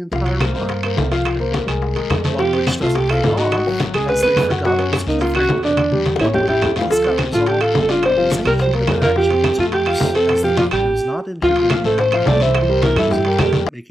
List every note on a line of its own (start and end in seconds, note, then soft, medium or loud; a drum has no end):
0.12 0.52 C2 medium
0.12 0.36 F3 medium
0.12 0.36 F4 medium
0.12 0.36 F5 medium
0.12 high bongo medium
0.12 high conga soft
0.12 long guiro medium
0.26 high conga soft
0.26 high timbale medium
0.40 0.52 A#3 medium
0.40 0.52 A#4 medium
0.40 0.52 C5 medium
0.40 high bongo medium
0.40 high conga medium
0.40 high timbale medium
0.40 low timbale medium
0.40 short guiro medium
0.40 claves medium
0.54 0.94 G2 medium
0.54 0.78 A#3 medium
0.54 0.78 A#4 medium
0.54 0.79 C5 medium
0.54 high bongo soft
0.54 high conga soft
0.54 short guiro medium
0.69 high bongo medium
0.69 high conga soft
0.69 high timbale medium
0.69 long guiro medium
0.83 1.06 A#3 medium
0.83 1.07 A#4 medium
0.83 1.07 C5 medium
0.83 high bongo soft
0.83 high conga soft
0.83 high timbale medium
0.83 claves medium
0.97 1.62 C2 medium
0.97 high bongo medium
0.97 low bongo medium
0.97 high conga medium
0.97 low timbale medium
0.97 short guiro medium
1.11 1.35 F3 medium
1.11 1.35 F4 medium
1.11 1.35 F5 medium
1.11 high bongo soft
1.11 high timbale medium
1.11 short guiro medium
1.25 high bongo medium
1.25 high conga soft
1.25 high timbale medium
1.25 long guiro medium
1.25 claves medium
1.40 1.63 A#3 medium
1.40 1.63 A#4 medium
1.40 1.63 C5 medium
1.40 high conga soft
1.54 high bongo medium
1.54 high conga medium
1.54 high timbale medium
1.54 low timbale medium
1.54 short guiro medium
1.67 1.94 C2 medium
1.67 1.91 G#3 medium
1.67 1.92 G#4 medium
1.67 1.92 A#4 medium
1.67 high bongo soft
1.67 high conga soft
1.67 high timbale medium
1.67 short guiro medium
1.67 claves medium
1.82 high bongo medium
1.82 high conga soft
1.82 long guiro medium
1.95 2.09 D#2 medium
1.95 2.19 G#3 medium
1.95 2.19 G#4 medium
1.95 2.19 A#4 medium
1.95 high bongo soft
1.95 high conga soft
1.95 high timbale medium
2.10 2.75 F2 medium
2.10 high bongo medium
2.10 low bongo medium
2.10 high conga medium
2.10 high timbale medium
2.10 low timbale medium
2.10 short guiro medium
2.10 claves medium
2.24 2.36 A3 medium
2.24 2.36 A4 medium
2.24 2.36 C5 medium
2.24 high bongo soft
2.24 high conga medium
2.24 high timbale medium
2.24 short guiro medium
2.38 2.50 F3 medium
2.38 2.51 F4 medium
2.38 2.65 G4 medium
2.38 high bongo medium
2.38 high conga soft
2.38 long guiro medium
2.52 2.76 C4 medium
2.52 2.76 C5 medium
2.52 high conga soft
2.52 high timbale medium
2.66 high bongo medium
2.66 high conga medium
2.66 high timbale medium
2.66 low timbale medium
2.66 short guiro medium
2.66 claves medium
2.81 3.20 C2 medium
2.81 3.05 A3 medium
2.81 2.97 F4 medium
2.81 3.05 A4 medium
2.81 high bongo soft
2.81 high conga soft
2.81 short guiro medium
2.94 3.11 G4 medium
2.94 high bongo medium
2.94 high conga soft
2.94 high timbale medium
2.94 long guiro medium
3.09 3.33 F4 medium
3.09 3.40 A4 medium
3.09 3.33 F5 medium
3.09 high bongo soft
3.09 high conga soft
3.09 high timbale medium
3.09 claves medium
3.23 3.88 G#1 medium
3.23 high bongo medium
3.23 low bongo medium
3.23 high conga medium
3.23 low timbale medium
3.23 short guiro medium
3.37 3.61 D#4 medium
3.37 3.80 F#4 medium
3.37 3.61 D#5 medium
3.37 high bongo soft
3.37 high timbale medium
3.37 short guiro medium
3.51 high bongo medium
3.51 high conga soft
3.51 high timbale medium
3.51 long guiro medium
3.51 claves medium
3.66 3.89 F#3 medium
3.66 3.90 F#4 medium
3.66 high conga soft
3.79 high bongo medium
3.79 high conga medium
3.79 high timbale medium
3.79 low timbale medium
3.79 short guiro medium
3.94 4.20 C#2 medium
3.94 4.18 G#3 medium
3.94 4.08 G#4 medium
3.94 4.18 G#4 medium
3.94 high bongo soft
3.94 high conga soft
3.94 high timbale medium
3.94 short guiro medium
3.94 claves medium
4.08 4.22 B4 medium
4.08 high bongo medium
4.08 high conga soft
4.08 long guiro medium
4.22 4.35 D#2 medium
4.22 4.46 B3 medium
4.22 4.49 B4 medium
4.22 4.46 B4 medium
4.22 high bongo soft
4.22 high conga soft
4.22 high timbale medium
4.36 5.01 F#2 medium
4.36 high bongo medium
4.36 low bongo medium
4.36 high conga medium
4.36 high timbale medium
4.36 low timbale medium
4.36 short guiro medium
4.36 claves medium
4.50 4.62 F#4 medium
4.50 4.63 F#5 medium
4.50 high bongo soft
4.50 high conga medium
4.50 high timbale medium
4.50 short guiro medium
4.65 4.77 F#3 medium
4.65 4.77 F#4 medium
4.65 4.92 F#4 medium
4.65 high bongo medium
4.65 high conga soft
4.65 long guiro medium
4.79 5.02 C#4 medium
4.79 5.02 C#5 medium
4.79 high conga soft
4.79 high timbale medium
4.93 high bongo medium
4.93 high conga medium
4.93 high timbale medium
4.93 low timbale medium
4.93 short guiro medium
4.93 claves medium
5.06 5.46 C#2 medium
5.06 5.31 A#3 medium
5.06 5.21 D#4 medium
5.06 5.31 A#4 medium
5.06 high bongo soft
5.06 high conga soft
5.06 short guiro medium
5.21 5.34 F4 medium
5.21 high bongo medium
5.21 high conga soft
5.21 high timbale medium
5.21 long guiro medium
5.35 5.59 F#4 medium
5.35 5.62 F#4 medium
5.35 5.59 F#5 medium
5.35 high bongo soft
5.35 high conga soft
5.35 high timbale medium
5.35 claves medium
5.49 6.14 E2 medium
5.49 high bongo medium
5.49 low bongo medium
5.49 high conga medium
5.49 low timbale medium
5.49 short guiro medium
5.63 6.03 D4 medium
5.63 5.87 D4 medium
5.63 5.87 D5 medium
5.63 high bongo soft
5.63 high timbale medium
5.63 short guiro medium
5.77 high bongo medium
5.77 high conga medium
5.77 high timbale medium
5.77 long guiro medium
5.77 claves medium
5.92 6.15 G3 medium
5.92 6.15 G4 medium
5.92 high conga medium
6.05 high bongo medium
6.05 high conga medium
6.05 high timbale medium
6.05 low timbale medium
6.05 short guiro medium
6.16 6.59 A1 medium
6.16 high bongo medium
6.16 high timbale medium
6.16 short guiro medium
6.20 6.43 C#4 medium
6.20 6.27 E4 medium
6.20 6.44 C#5 medium
6.20 claves medium
6.25 high bongo medium
6.33 6.48 G4 medium
6.33 high bongo medium
6.33 low conga medium
6.33 long guiro medium
6.48 6.71 E4 medium
6.48 6.75 G4 medium
6.48 6.72 E5 medium
6.48 low conga medium
6.48 high timbale medium
6.62 7.27 D2 medium
6.62 low conga medium
6.62 high timbale medium
6.62 low timbale medium
6.62 short guiro medium
6.62 claves medium
6.76 6.88 F4 medium
6.76 6.88 F5 medium
6.76 low conga medium
6.76 high timbale medium
6.76 short guiro medium
6.81 low bongo medium
6.90 7.02 F3 medium
6.90 7.02 F4 medium
6.90 7.17 A4 loud
6.90 high bongo medium
6.90 high conga soft
6.90 long guiro medium
7.04 7.28 C4 medium
7.04 7.28 C5 medium
7.04 high conga soft
7.04 high timbale medium
7.18 high bongo medium
7.18 high conga medium
7.18 high timbale medium
7.18 low timbale medium
7.18 short guiro medium
7.18 claves medium
7.32 7.72 A1 medium
7.32 7.56 A3 medium
7.32 7.50 F4 medium
7.32 7.56 A4 medium
7.32 high bongo soft
7.32 high conga soft
7.32 short guiro medium
7.46 7.63 G4 medium
7.46 high bongo medium
7.46 high conga soft
7.46 high timbale medium
7.46 long guiro medium
7.61 7.84 F4 medium
7.61 7.92 A4 loud
7.61 7.84 F5 medium
7.61 high bongo soft
7.61 high conga soft
7.61 high timbale medium
7.61 claves medium
7.74 8.40 G1 medium
7.74 high bongo medium
7.74 low bongo medium
7.74 high conga medium
7.74 low timbale medium
7.74 short guiro medium
7.89 8.12 D4 medium
7.89 8.04 F4 medium
7.89 8.12 D5 medium
7.89 high bongo soft
7.89 high timbale medium
7.89 short guiro medium
8.03 8.31 C5 loud
8.03 high bongo medium
8.03 high conga soft
8.03 high timbale medium
8.03 long guiro medium
8.03 claves medium
8.17 8.41 F3 medium
8.17 8.41 F4 medium
8.17 high conga soft
8.31 high bongo medium
8.31 high conga medium
8.31 high timbale medium
8.31 low timbale medium
8.31 short guiro medium
8.45 8.85 C2 medium
8.45 8.69 G3 medium
8.45 8.69 G4 medium
8.45 8.53 A#4 medium
8.45 high bongo soft
8.45 high conga soft
8.45 high timbale medium
8.45 short guiro medium
8.45 claves medium
8.59 8.74 C5 medium
8.59 high bongo medium
8.59 high conga soft
8.59 long guiro medium
8.74 8.97 A#3 medium
8.74 8.98 A#4 medium
8.74 high bongo soft
8.74 high conga soft
8.74 high timbale medium
8.87 9.53 F2 medium
8.87 high bongo medium
8.87 low bongo medium
8.87 high conga medium
8.87 high timbale medium
8.87 low timbale medium
8.87 short guiro medium
8.87 claves medium
9.02 9.14 F4 medium
9.02 9.16 A#4 medium
9.02 9.14 F5 medium
9.02 high bongo soft
9.02 high conga medium
9.02 high timbale medium
9.02 short guiro medium
9.16 9.28 F3 medium
9.16 9.28 F4 medium
9.16 9.56 G4 medium
9.16 high bongo medium
9.16 high conga soft
9.16 long guiro medium
9.31 9.54 C4 medium
9.31 9.54 C5 medium
9.31 high conga soft
9.31 high timbale medium
9.44 high bongo medium
9.44 high conga medium
9.44 high timbale medium
9.44 low timbale medium
9.44 short guiro medium
9.44 claves medium
9.58 9.98 F2 medium
9.58 9.81 A3 medium
9.58 9.66 F4 medium
9.58 9.82 A4 medium
9.58 high bongo soft
9.58 high conga soft
9.58 short guiro medium
9.72 10.13 G4 medium
9.72 high bongo medium
9.72 high conga soft
9.72 high timbale medium
9.72 long guiro medium
9.86 10.10 F4 medium
9.86 10.10 F5 medium
9.86 high bongo soft
9.86 high conga soft
9.86 high timbale medium
9.86 claves medium
10.01 10.66 F2 medium
10.01 high bongo medium
10.01 low bongo medium
10.01 high conga medium
10.01 low timbale medium
10.01 short guiro medium
10.15 10.38 C4 medium
10.15 10.42 A4 medium
10.15 10.38 C5 medium
10.15 high bongo soft
10.15 high timbale medium
10.15 short guiro medium
10.29 high bongo medium
10.29 high conga soft
10.29 high timbale medium
10.29 long guiro medium
10.29 claves medium
10.43 10.66 F3 medium
10.43 10.66 F4 medium
10.43 10.57 G4 medium
10.43 high conga soft
10.57 10.65 F4 medium
10.57 high bongo medium
10.57 high conga medium
10.57 high timbale medium
10.57 low timbale medium
10.57 short guiro medium
10.71 10.98 A1 medium
10.71 10.83 G3 medium
10.71 10.83 G4 medium
10.71 11.25 G4 medium
10.71 high bongo soft
10.71 high conga soft
10.71 high timbale medium
10.71 short guiro medium
10.71 claves medium
11.42 11.81 D2 medium
11.42 11.65 F3 medium
11.42 11.66 F4 medium
11.42 11.69 F4 medium
11.42 11.66 F5 medium
11.42 high bongo medium
11.42 high conga soft
11.42 long guiro medium
11.56 high conga soft
11.56 high timbale medium
11.70 11.82 F3 medium
11.70 11.82 F4 medium
11.70 11.83 F5 medium
11.70 high bongo medium
11.70 high conga medium
11.70 high timbale medium
11.70 low timbale medium
11.70 short guiro medium
11.70 claves medium
11.84 12.23 A1 medium
11.84 12.08 A3 medium
11.84 12.08 A4 medium
11.84 11.98 A4 medium
11.84 12.08 C5 medium
11.84 high bongo soft
11.84 high conga soft
11.84 short guiro medium
11.98 12.29 C5 medium
11.98 high bongo medium
11.98 high conga soft
11.98 high timbale medium
11.98 long guiro medium
12.12 12.24 F3 medium
12.12 12.25 F4 medium
12.12 12.25 F5 medium
12.12 high bongo soft
12.12 high conga soft
12.12 high timbale medium
12.12 claves medium
12.26 12.91 C2 medium
12.26 12.38 A3 medium
12.26 12.39 A4 medium
12.26 12.39 C5 medium
12.26 12.44 D5 medium
12.26 high bongo medium
12.26 low bongo medium
12.26 high conga medium
12.26 low timbale medium
12.26 short guiro medium
12.40 12.64 E3 medium
12.40 12.64 E4 medium
12.40 12.86 C5 medium
12.40 12.64 E5 medium
12.40 high bongo soft
12.40 high timbale medium
12.40 short guiro medium
12.54 high bongo medium
12.54 high conga soft
12.54 high timbale medium
12.54 long guiro medium
12.54 claves medium
12.68 12.80 G3 medium
12.68 12.80 G4 medium
12.68 12.81 A#4 medium
12.68 high conga soft
12.82 12.95 E3 medium
12.82 12.95 E4 medium
12.82 12.99 A#4 medium
12.82 12.95 E5 medium
12.82 high bongo medium
12.82 high conga medium
12.82 high timbale medium
12.82 low timbale medium
12.82 short guiro medium
12.96 13.35 G2 medium
12.96 13.20 E3 medium
12.96 13.20 E4 medium
12.96 13.14 A4 medium
12.96 13.21 E5 medium
12.96 high bongo soft
12.96 high conga soft
12.96 low conga medium
12.96 high timbale medium
12.96 short guiro medium
12.96 claves medium
13.10 13.40 G4 medium
13.10 high bongo medium
13.10 high conga soft
13.10 low conga medium
13.10 long guiro medium
13.24 13.37 G3 medium
13.24 13.37 G4 medium
13.24 13.37 A#4 medium
13.24 high bongo soft
13.24 high conga soft
13.24 high timbale medium
13.38 13.69 F2 medium
13.38 13.62 G3 medium
13.38 13.62 G4 medium
13.38 13.59 G4 medium
13.38 13.62 A#4 medium
13.38 high bongo medium
13.38 low bongo medium
13.38 high conga medium
13.38 high timbale medium
13.38 low timbale medium
13.38 short guiro medium
13.38 claves medium
13.52 high bongo soft
13.52 high conga medium
13.52 high timbale medium
13.52 short guiro medium